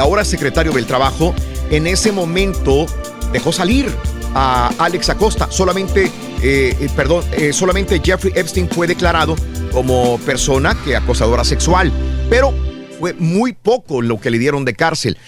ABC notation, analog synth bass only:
X:1
M:4/4
L:1/16
Q:1/4=90
K:C
V:1 name="Analog synth bass" clef=bass
z C,, z C,, z2 C,, C,, z C,, z C,, z2 G,,, C,, | z _B,,, z B,,, z2 B,,, B,,, z B,,, z B,,, z2 F,,, B,,, | z D,, z D,, z2 D,, D,, z D,, z D,, z2 C,, D,, | z E,, z E,, z2 E,, E,, z E,, z E,, z2 E,,, E,, |
C,,12 z4 |]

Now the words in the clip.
ahora es secretario del Trabajo, en ese momento dejó salir a Alex Acosta. Solamente, eh, eh, perdón, eh, solamente Jeffrey Epstein fue declarado como persona que acosadora sexual, pero fue muy poco lo que le dieron de cárcel.